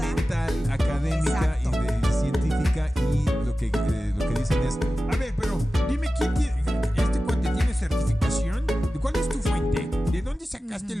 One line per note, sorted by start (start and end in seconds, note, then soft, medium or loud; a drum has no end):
0.00 0.14 F#1 loud
0.00 0.17 E3 medium
0.00 0.17 B3 medium
0.00 0.17 D4 medium
0.00 0.17 G#4 medium
0.00 shaker medium
0.17 0.44 F#1 medium
0.17 finger snap medium
0.17 kick loud
0.17 cross-stick medium
0.17 clap loud
0.17 high bongo medium
0.17 shaker medium
0.34 mid tom loud
0.48 0.76 E1 loud
0.48 0.64 E3 medium
0.48 0.64 B3 medium
0.48 0.64 D4 medium
0.48 0.64 G#4 medium
0.48 finger snap medium
0.48 cross-stick loud
0.48 open hi-hat medium
0.48 shaker medium
0.64 mid tom loud
0.64 low bongo medium
0.64 shaker medium
0.79 1.74 B1 loud
0.79 0.95 F#3 medium
0.79 0.95 B3 medium
0.79 0.95 D4 medium
0.79 0.95 A4 loud
0.79 0.94 D5 loud
0.79 kick loud
0.79 low conga medium
0.79 shaker medium
1.10 1.25 E5 medium
1.10 shaker medium
1.26 1.41 F#3 medium
1.26 1.41 B3 medium
1.26 1.41 D4 medium
1.26 1.41 A4 medium
1.26 1.40 F#5 medium
1.26 finger snap medium
1.26 cross-stick loud
1.26 low bongo medium
1.26 shaker medium
1.41 kick loud
1.41 high bongo medium
1.41 shaker medium
1.72 2.26 A1 loud
1.72 1.88 F#3 medium
1.72 1.88 B3 medium
1.72 1.88 D4 medium
1.72 1.88 A4 medium
1.72 1.86 E5 medium
1.72 high bongo medium
1.72 low bongo medium
1.72 shaker medium
1.88 finger snap medium
1.88 cross-stick medium
1.88 mid tom medium
1.88 shaker medium
2.03 2.46 F#3 loud
2.03 2.46 B3 medium
2.03 2.46 D4 medium
2.03 2.47 A4 loud
2.03 2.17 D5 loud
2.03 kick loud
2.03 low conga medium
2.03 shaker loud
2.33 2.61 B1 loud
2.33 finger snap medium
2.33 cross-stick loud
2.33 low bongo medium
2.33 low conga medium
2.33 shaker medium
2.50 2.64 F#3 medium
2.50 2.65 B3 medium
2.50 2.65 D4 medium
2.50 2.65 A4 medium
2.50 2.63 F#5 medium
2.50 shaker medium
2.65 2.92 B1 loud
2.65 kick loud
2.65 clap loud
2.65 high bongo medium
2.65 shaker medium
2.96 3.23 A1 loud
2.96 3.11 F#3 medium
2.96 3.11 B3 medium
2.96 3.12 D4 medium
2.96 3.12 A4 medium
2.96 3.10 B4 medium
2.96 open hi-hat medium
2.96 shaker medium
3.12 mid tom loud
3.12 low bongo medium
3.12 shaker medium
3.27 4.16 A1 loud
3.27 3.42 E3 loud
3.27 3.42 A3 medium
3.27 3.43 C#4 medium
3.27 3.43 G#4 loud
3.27 3.41 C#5 loud
3.27 kick loud
3.27 low conga medium
3.27 shaker medium
3.58 shaker medium
3.74 3.88 E3 medium
3.74 3.88 A3 medium
3.74 3.88 C#4 medium
3.74 3.88 G#4 medium
3.74 3.87 E5 medium
3.74 finger snap loud
3.74 cross-stick loud
3.74 low bongo medium
3.74 shaker medium
3.88 kick loud
3.88 high bongo medium
3.88 shaker medium
4.19 4.74 E1 loud
4.19 4.35 E3 medium
4.19 4.35 B3 medium
4.19 4.35 D4 medium
4.19 4.35 G#4 medium
4.19 4.34 D5 medium
4.19 high bongo medium
4.19 low bongo medium
4.19 shaker medium
4.36 finger snap medium
4.36 cross-stick medium
4.36 mid tom medium
4.36 shaker medium
4.50 4.94 E3 loud
4.50 4.94 B3 medium
4.50 4.94 D4 medium
4.50 4.94 G#4 loud
4.50 4.95 B4 loud
4.50 kick loud
4.50 low conga medium
4.50 shaker loud
4.81 5.08 F#1 loud
4.81 finger snap medium
4.81 cross-stick loud
4.81 low bongo medium
4.81 low conga medium
4.81 shaker medium
4.97 5.12 E3 medium
4.97 5.12 B3 medium
4.97 5.12 D4 medium
4.97 5.12 G#4 medium
4.97 shaker medium
5.12 5.39 F#1 medium
5.12 finger snap medium
5.12 kick loud
5.12 cross-stick loud
5.12 clap loud
5.12 high bongo medium
5.12 shaker medium
5.43 5.70 E1 loud
5.43 5.59 E3 medium
5.43 5.59 B3 medium
5.43 5.59 D4 medium
5.43 5.59 G#4 medium
5.43 finger snap medium
5.43 cross-stick loud
5.43 open hi-hat medium
5.43 shaker medium
5.59 mid tom loud
5.59 low bongo medium
5.59 shaker medium
5.74 6.69 B1 loud
5.74 5.90 F#3 medium
5.74 5.90 B3 medium
5.74 5.90 D4 medium
5.74 5.90 A4 loud
5.74 5.88 D5 loud
5.74 kick loud
5.74 low conga medium
5.74 shaker medium
6.05 6.19 E5 medium
6.05 shaker medium
6.21 6.36 F#3 medium
6.21 6.36 B3 medium
6.21 6.36 D4 medium
6.21 6.36 A4 medium
6.21 6.34 F#5 medium
6.21 finger snap medium
6.21 cross-stick loud
6.21 low bongo medium
6.21 shaker medium
6.36 kick loud
6.36 high bongo medium
6.36 shaker medium
6.67 7.21 A1 loud
6.67 6.83 F#3 medium
6.67 6.83 B3 medium
6.67 6.83 D4 medium
6.67 6.83 A4 medium
6.67 6.81 E5 medium
6.67 high bongo soft
6.67 low bongo soft
6.67 shaker medium
6.83 finger snap medium
6.83 cross-stick medium
6.83 mid tom medium
6.83 shaker medium
6.97 7.41 F#3 loud
6.97 7.41 B3 medium
6.97 7.41 D4 medium
6.97 7.41 A4 loud
6.97 7.12 D5 medium
6.97 kick loud
6.97 low conga medium
6.97 shaker medium
7.28 7.56 B1 loud
7.28 finger snap medium
7.28 cross-stick medium
7.28 low bongo medium
7.28 low conga medium
7.28 shaker medium
7.45 7.59 F#3 medium
7.45 7.59 B3 medium
7.45 7.59 D4 medium
7.45 7.60 A4 medium
7.45 7.58 F#5 medium
7.45 shaker medium
7.59 7.87 B1 loud
7.59 kick loud
7.59 clap medium
7.59 high bongo medium
7.59 shaker medium
7.90 8.18 A1 loud
7.90 8.06 F#3 medium
7.90 8.06 B3 medium
7.90 8.06 D4 medium
7.90 8.07 A4 medium
7.90 8.05 D5 medium
7.90 open hi-hat medium
7.90 shaker medium
8.07 mid tom loud
8.07 low bongo medium
8.07 shaker medium
8.21 9.10 A1 loud
8.21 8.37 E3 medium
8.21 8.37 A3 medium
8.21 8.37 C#4 medium
8.21 8.37 G#4 loud
8.21 8.36 C#5 medium
8.21 kick loud
8.21 low conga medium
8.21 shaker medium
8.53 shaker soft
8.68 8.83 E3 medium
8.68 8.83 A3 medium
8.68 8.83 C#4 medium
8.68 8.83 G#4 medium
8.68 8.82 C#5 medium
8.68 finger snap loud
8.68 cross-stick loud
8.68 high bongo medium
8.68 low bongo medium
8.68 shaker medium
8.83 kick loud
8.83 high bongo medium
8.83 shaker medium
9.14 9.41 E1 loud
9.14 9.30 E3 medium
9.14 9.30 B3 medium
9.14 9.30 D4 medium
9.14 9.30 G#4 medium
9.14 9.29 B4 medium
9.14 finger snap medium
9.14 cross-stick loud
9.14 open hi-hat medium
9.14 high bongo medium
9.14 low bongo medium
9.14 shaker medium
9.30 finger snap medium
9.30 cross-stick medium
9.30 shaker medium
9.45 9.88 E3 medium
9.45 9.88 B3 medium
9.45 9.89 D4 medium
9.45 9.89 G#4 loud
9.45 9.90 G#4 loud
9.45 kick loud
9.45 low conga medium
9.45 shaker loud
9.61 9.74 F#1 medium
9.75 finger snap medium
9.75 cross-stick loud
9.75 low bongo medium
9.75 low conga medium
9.75 shaker medium
9.92 10.05 F#1 loud
9.92 10.07 E3 medium
9.92 10.07 B3 medium
9.92 10.07 D4 medium
9.92 10.07 G#4 medium
9.92 shaker medium
10.07 kick loud
10.07 high tom medium
10.07 high bongo medium
10.07 shaker medium
10.23 10.36 E1 medium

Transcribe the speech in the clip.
Mental, académica y, de, y, científica. Y lo que, eh, lo que dicen es: A ver, pero dime, ¿quién tiene. Este cuate tiene certificación? ¿De cuál es tu fuente? ¿De dónde sacaste uh -huh.